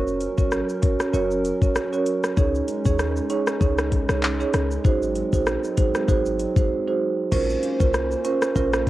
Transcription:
Already playing: 808-style bass F#1, analog synth pad F#3 C#4 A#4
0.07 shaker
0.21 closed hi-hat, shaker
0.38 808-style bass G#1, marimba C#4 F#4 A#4 C#5, kick, shaker
0.52 cross-stick, shaker
0.69 shaker
0.82 808-style bass F#1, marimba C#4 F#4 A#4 C#5, kick, closed hi-hat, shaker
1.00 cross-stick, shaker
1.13 808-style bass F#1, marimba C#4 F#4 A#4 C#5, shaker
1.31 shaker
1.45 closed hi-hat, shaker
1.62 808-style bass F1, marimba C#4 F#4 A#4 C#5, kick, shaker
1.75 cross-stick, shaker
1.92 marimba C#4 F#4 A#4 C#5, shaker
2.06 closed hi-hat, shaker
2.24 cross-stick, shaker
2.37 808-style bass C#2, analog synth pad G#3 C#4 D#4, marimba C#4 D#4 G#4 C#5, kick, shaker
2.55 shaker
2.68 closed hi-hat, shaker
2.85 808-style bass D#2, marimba C#4 D#4 G#4 C#5, kick, shaker
2.99 cross-stick, shaker
3.17 shaker
3.30 marimba C#4 D#4 G#4 C#5, closed hi-hat, shaker
3.47 cross-stick, shaker
3.61 808-style bass C#2, marimba C#4 D#4 G#4 C#5, kick, shaker
3.78 cross-stick, shaker
3.92 kick, closed hi-hat, shaker
4.09 808-style bass C2, marimba C#4 D#4 G#4 C#5, cross-stick, shaker
4.23 clap, shaker
4.40 marimba C#4 D#4 G#4 C#5, shaker
4.54 808-style bass C#2, cross-stick, closed hi-hat, shaker
4.71 shaker
4.84 808-style bass G#1, analog synth pad F#3 C4, marimba D#4 F#4 G#4 C5, kick, shaker
5.02 shaker
5.16 closed hi-hat, shaker
5.33 808-style bass A#1, marimba D#4 F#4 G#4 C5, kick, shaker
5.47 cross-stick, shaker
5.64 shaker
5.77 808-style bass G#1, marimba D#4 F#4 G#4 C5, kick, closed hi-hat, shaker
5.95 cross-stick, shaker
6.08 808-style bass G#1, marimba D#4 F#4 G#4 C5, kick, shaker
6.26 shaker
6.39 closed hi-hat, shaker
6.56 808-style bass F#1, marimba D#4 F#4 G#4 C5, kick, shaker
6.87 marimba D#4 F#4 G#4 C5
7.32 808-style bass A#1, analog synth pad A#3 C#4 C5, marimba C#4 F4 A#4 C5, kick, crash, shaker
7.50 shaker
7.63 closed hi-hat, shaker
7.80 808-style bass C2, marimba C#4 F4 A#4 C5, kick, shaker
7.94 cross-stick, shaker
8.11 shaker
8.25 marimba C#4 F4 A#4 C5, closed hi-hat, shaker
8.42 cross-stick, shaker
8.56 808-style bass A#1, marimba C#4 F4 A#4 C5, kick, shaker
8.73 cross-stick, shaker

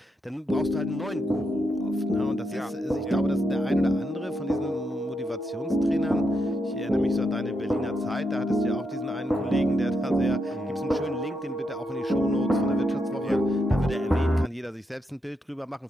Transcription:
0.49 fm electric piano G#3 C4 D#4 G4, string machine G#3 D#4 F5 C6, closed hi-hat
0.91 closed hi-hat
1.11 closed hi-hat
1.30 snare, closed hi-hat
1.52 closed hi-hat
1.69 closed hi-hat
1.92 closed hi-hat
2.09 fm electric piano G#3 A#3 D#4 F4, string machine D#4 A#4 C#6, closed hi-hat
2.51 closed hi-hat
2.72 closed hi-hat
2.90 snare, closed hi-hat
3.11 fm electric piano G3 A#3 C#4 F4, closed hi-hat
3.30 string machine G5, closed hi-hat
3.51 closed hi-hat
3.70 fm electric piano G3 A#3 C#4 F4, closed hi-hat
3.92 closed hi-hat
4.10 closed hi-hat
4.31 closed hi-hat
4.50 snare, closed hi-hat
4.72 closed hi-hat
4.90 string machine E4 G#5, closed hi-hat
5.12 closed hi-hat
5.30 closed hi-hat
5.51 closed hi-hat
5.70 fm electric piano G#3 A#3 C#4 E4, closed hi-hat
5.92 closed hi-hat
6.10 fm electric piano G#3 A#3 C#4 E4, snare, closed hi-hat
6.32 closed hi-hat
6.51 closed hi-hat
6.72 closed hi-hat
6.89 fm electric piano G#3 C4 D#4 G4, string machine G#3 D#4 F5 C6, closed hi-hat
7.31 closed hi-hat
7.52 closed hi-hat
7.70 snare, closed hi-hat
7.91 closed hi-hat
8.11 closed hi-hat
8.31 closed hi-hat
8.50 fm electric piano G#3 A#3 D#4 F4, string machine A#4 C#6, closed hi-hat
8.91 closed hi-hat
9.11 closed hi-hat
9.30 snare, closed hi-hat
9.51 fm electric piano G3 A#3 C#4 F4, closed hi-hat
9.70 string machine G5 C#6, closed hi-hat
9.91 closed hi-hat
10.10 fm electric piano G3 A#3 C#4 F4, closed hi-hat
10.32 closed hi-hat
10.51 closed hi-hat
10.71 closed hi-hat
10.90 snare, closed hi-hat
11.11 closed hi-hat
11.30 string machine E4 G#5, closed hi-hat
11.51 closed hi-hat
11.70 closed hi-hat
11.92 closed hi-hat
12.10 fm electric piano G#3 A#3 C#4 E4, closed hi-hat
12.32 closed hi-hat
12.49 fm electric piano G#3 A#3 C#4 E4, snare, closed hi-hat
12.72 closed hi-hat
12.91 closed hi-hat
13.12 closed hi-hat
13.29 fm electric piano G#3 C4 D#4 G4, string machine G#3 D#4 F5 C6, closed hi-hat
13.70 slap bass F1, closed hi-hat
13.92 closed hi-hat
14.10 slap bass D#2, snare, closed hi-hat
14.32 closed hi-hat

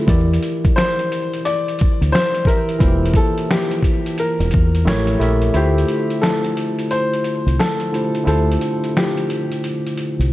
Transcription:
Already playing: tine electric piano D3 E4 F4 G4 A4
0.06 fingered electric bass E2, tine electric piano E3 E4 G4 A#4 D5, kick, closed hi-hat
0.33 closed hi-hat
0.43 closed hi-hat
0.65 kick, closed hi-hat
0.76 felt piano C5, finger snap, snare, closed hi-hat
0.99 closed hi-hat
1.12 closed hi-hat
1.33 closed hi-hat
1.45 felt piano D5, closed hi-hat
1.68 closed hi-hat
1.79 kick, closed hi-hat
2.01 fingered electric bass D2, closed hi-hat
2.12 felt piano C5, finger snap, snare, closed hi-hat
2.35 closed hi-hat
2.45 tine electric piano E3 E4 G4 A#4, felt piano A#4, kick, closed hi-hat
2.50 tine electric piano E5
2.69 closed hi-hat
2.79 fingered electric bass E1, tine electric piano E3 A#3 E4 F4, kick, closed hi-hat
2.83 tine electric piano C5
2.88 tine electric piano G4
3.05 closed hi-hat
3.14 felt piano A4, kick, closed hi-hat
3.38 closed hi-hat
3.50 felt piano G4, finger snap, snare, closed hi-hat
3.71 closed hi-hat
3.82 kick, closed hi-hat
4.06 closed hi-hat
4.18 felt piano A#4, closed hi-hat
4.40 fingered electric bass E1, closed hi-hat
4.51 fingered electric bass E2, kick, closed hi-hat
4.75 closed hi-hat
4.85 fingered electric bass A1, tine electric piano A3 E4 G4 A#4 C#5, finger snap, snare, closed hi-hat
5.07 closed hi-hat
5.19 fingered electric bass A#1, tine electric piano A3 E4 G4 A#4 E5, closed hi-hat
5.42 closed hi-hat
5.53 fingered electric bass D2, tine electric piano D3 A3 E4 F4 G4 C5, felt piano G4, closed hi-hat
5.78 closed hi-hat
5.88 closed hi-hat
6.10 closed hi-hat
6.22 felt piano A4, finger snap, snare, closed hi-hat
6.44 closed hi-hat
6.57 closed hi-hat
6.79 closed hi-hat
6.91 felt piano C5, closed hi-hat
7.13 closed hi-hat
7.24 closed hi-hat
7.46 fingered electric bass C2, closed hi-hat
7.59 felt piano A4, finger snap, snare, closed hi-hat
7.80 closed hi-hat
7.92 tine electric piano D3 A3 E4 F4 G4 C5, closed hi-hat
8.15 closed hi-hat
8.24 fingered electric bass D2, tine electric piano D3 A3 E4 F4 G4 C5, felt piano A4, closed hi-hat
8.52 closed hi-hat
8.61 closed hi-hat
8.84 closed hi-hat
8.97 felt piano G4, finger snap, snare, closed hi-hat
9.17 closed hi-hat
9.30 closed hi-hat
9.52 closed hi-hat
9.64 closed hi-hat
9.87 closed hi-hat
9.97 closed hi-hat
10.19 fingered electric bass C2, closed hi-hat

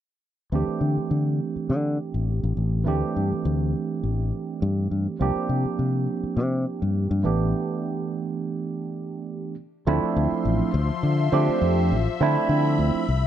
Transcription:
0.52 fingered electric bass D2, tine electric piano E3 A3 C4 D4 G4
0.68 muted fingered electric bass stroke
0.81 fingered electric bass D3
0.97 muted fingered electric bass stroke
1.11 fingered electric bass D3
1.56 muted fingered electric bass stroke
1.70 fingered electric bass D3
2.14 fingered electric bass A1
2.43 fingered electric bass A1
2.57 fingered electric bass A1
2.84 fingered electric bass D2, tine electric piano E3 A3 C4 D4 G4
3.16 fingered electric bass G2
3.32 muted fingered electric bass stroke
3.45 fingered electric bass D2
4.03 fingered electric bass A1
4.62 fingered electric bass G2
4.91 fingered electric bass G2
5.19 fingered electric bass C2, tine electric piano F3 A#3 C4 D4 G4
5.36 muted fingered electric bass stroke
5.49 fingered electric bass C3
5.65 muted fingered electric bass stroke
5.79 fingered electric bass C3
6.23 muted fingered electric bass stroke
6.37 fingered electric bass C3
6.82 fingered electric bass G2
7.11 fingered electric bass G2
7.24 fingered electric bass A1, tine electric piano E3 A3 B3 D4 G4
9.87 fingered electric bass D2, tine electric piano F3 A3 C4 D4 E4, analog synth pad F3 E5 C6
10.03 muted fingered electric bass stroke
10.16 fingered electric bass D2
10.32 muted fingered electric bass stroke
10.45 fingered electric bass A1
10.74 fingered electric bass D2
11.03 fingered electric bass D3
11.32 fingered electric bass D3, tine electric piano F3 A3 C4 D4 G4
11.49 muted fingered electric bass stroke
11.62 fingered electric bass F2
11.91 fingered electric bass A1
12.07 muted fingered electric bass stroke
12.21 fingered electric bass D3, tine electric piano F3 A3 C4 D4 E4, analog synth pad B5
12.49 fingered electric bass D3
12.79 fingered electric bass D2
12.95 muted fingered electric bass stroke
13.09 fingered electric bass C2

